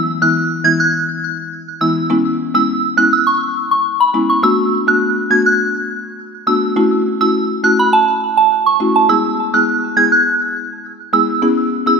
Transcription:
0.00 0.18 E3 medium
0.00 0.18 G#3 medium
0.00 0.18 B3 medium
0.00 0.18 E4 loud
0.22 0.61 E3 medium
0.22 0.61 G#3 medium
0.22 0.61 B3 medium
0.22 0.61 E4 medium
0.22 0.32 F#6 medium
0.64 0.91 E3 medium
0.64 0.92 G#3 medium
0.64 0.92 B3 medium
0.64 0.92 E4 medium
0.64 0.76 G#6 medium
0.80 0.90 F#6 medium
1.81 1.95 E3 medium
1.81 1.95 G#3 medium
1.81 1.95 B3 medium
1.81 1.95 E4 medium
1.81 1.93 E6 medium
2.10 2.51 G#3 medium
2.10 2.51 B3 medium
2.10 2.51 C#4 medium
2.10 2.51 E4 loud
2.54 2.94 G#3 medium
2.54 2.94 B3 medium
2.54 2.94 C#4 medium
2.54 2.94 E4 medium
2.54 2.65 E6 medium
2.97 3.24 G#3 medium
2.97 3.24 B3 medium
2.97 3.25 C#4 medium
2.97 3.25 E4 medium
2.97 3.09 F#6 medium
3.13 3.23 E6 medium
3.27 3.38 C#6 medium
3.71 3.82 C#6 medium
4.00 4.11 B5 medium
4.14 4.28 G#3 medium
4.14 4.28 B3 medium
4.14 4.28 C#4 medium
4.14 4.28 E4 medium
4.30 4.40 C#6 medium
4.43 4.84 A3 medium
4.43 4.84 B3 medium
4.43 4.84 D4 medium
4.43 4.84 F#4 loud
4.43 4.55 E6 loud
4.88 5.27 A3 medium
4.88 5.27 B3 medium
4.88 5.27 D4 medium
4.88 5.27 F#4 medium
4.88 4.98 F#6 medium
5.30 5.57 A3 medium
5.30 5.57 B3 medium
5.30 5.58 D4 medium
5.30 5.58 F#4 medium
5.30 5.42 G#6 medium
5.46 5.56 F#6 medium
6.47 6.61 A3 medium
6.47 6.61 B3 medium
6.47 6.61 D4 medium
6.47 6.61 F#4 medium
6.47 6.59 E6 medium
6.76 7.17 A3 medium
6.76 7.17 C#4 medium
6.76 7.17 E4 medium
6.76 7.17 F#4 loud
7.21 7.60 A3 medium
7.21 7.60 C#4 medium
7.21 7.60 E4 medium
7.21 7.61 F#4 medium
7.21 7.31 E6 medium
7.63 7.90 A3 medium
7.63 7.91 C#4 medium
7.63 7.91 E4 medium
7.63 7.91 F#4 medium
7.63 7.75 F#6 medium
7.79 7.90 B5 medium
7.93 8.05 A5 medium
8.37 8.48 A5 medium
8.66 8.77 C#6 medium
8.80 8.94 A3 medium
8.80 8.94 C#4 medium
8.80 8.94 E4 medium
8.80 8.94 F#4 medium
8.96 9.06 A5 medium
9.09 9.50 G#3 medium
9.09 9.50 B3 medium
9.09 9.50 E4 medium
9.09 9.50 G#4 loud
9.09 9.21 E6 loud
9.54 9.93 G#3 medium
9.54 9.93 B3 medium
9.54 9.94 E4 medium
9.54 9.94 G#4 medium
9.54 9.64 F#6 medium
9.96 10.23 G#3 medium
9.96 10.24 B3 medium
9.96 10.24 E4 medium
9.96 10.24 G#4 medium
9.96 10.08 G#6 medium
10.12 10.22 F#6 medium
11.13 11.27 G#3 medium
11.13 11.27 B3 medium
11.13 11.27 E4 medium
11.13 11.27 G#4 medium
11.13 11.25 E6 medium
11.42 11.83 B3 medium
11.42 11.83 C#4 medium
11.42 11.83 E4 medium
11.42 11.83 G#4 loud
11.86 12.00 B3 medium
11.86 12.00 C#4 medium
11.86 12.00 E4 medium
11.86 12.00 G#4 medium
11.86 11.97 E6 medium

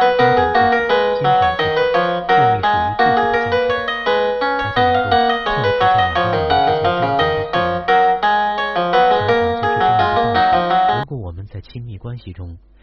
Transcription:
0.01 0.19 B4 medium
0.19 0.41 B3 medium
0.19 0.36 A#4 medium
0.37 0.54 G#4 medium
0.55 0.76 A#3 medium
0.55 0.72 F#4 medium
0.72 0.89 A#4 medium
0.90 1.11 G#3 medium
0.90 1.40 B4 medium
1.25 1.46 F#3 medium
1.42 1.59 C#5 medium
1.59 1.81 D#3 medium
1.59 1.76 D#5 medium
1.77 1.94 B4 medium
1.94 2.16 F3 medium
1.94 2.16 C#5 medium
2.29 2.51 F#3 medium
2.29 2.51 A#4 medium
2.63 2.86 G#3 medium
2.63 2.86 G#4 medium
2.99 4.02 A#3 medium
2.99 3.16 F#4 medium
3.17 3.34 G#4 medium
3.34 3.51 A#4 medium
3.52 3.69 B4 medium
3.70 3.87 C#5 medium
3.88 4.05 D#5 medium
4.06 4.28 G#3 medium
4.06 4.57 B4 medium
4.41 4.63 C#4 medium
4.59 4.76 C#5 medium
4.76 4.98 B3 medium
4.76 4.93 D#5 medium
4.95 5.11 F5 medium
5.12 5.33 A#3 medium
5.12 5.28 F#5 medium
5.30 5.46 D#5 medium
5.46 5.68 G#3 medium
5.46 5.63 C#5 medium
5.64 5.80 B4 medium
5.81 6.02 F#3 medium
5.81 5.98 C#5 medium
5.99 6.15 D#5 medium
6.16 6.32 F3 medium
6.16 6.37 C#5 medium
6.33 6.50 D#3 medium
6.50 6.67 C#3 medium
6.50 6.72 F#5 medium
6.67 6.84 D#3 medium
6.85 7.01 F3 medium
6.85 7.06 F5 medium
7.03 7.19 C#3 medium
7.19 7.41 D#3 medium
7.19 7.41 D#5 medium
7.53 7.75 F3 medium
7.53 7.75 C#5 medium
7.88 8.10 F#3 medium
7.88 8.10 A#4 medium
8.23 8.74 G#3 medium
8.23 8.45 G#4 medium
8.58 8.80 C#5 medium
8.76 8.93 F3 medium
8.93 9.10 F#3 medium
8.93 9.15 B4 medium
9.11 9.28 G#3 medium
9.28 9.80 A#3 medium
9.28 9.51 A#4 medium
9.63 9.85 G#4 medium
9.81 9.98 F#3 medium
9.99 10.17 G#3 medium
9.99 10.21 F4 medium
10.16 10.34 A#3 medium
10.35 10.52 F#3 medium
10.35 11.03 D#4 medium
10.53 10.70 F3 medium
10.70 10.88 F#3 medium
10.89 11.03 G#3 medium

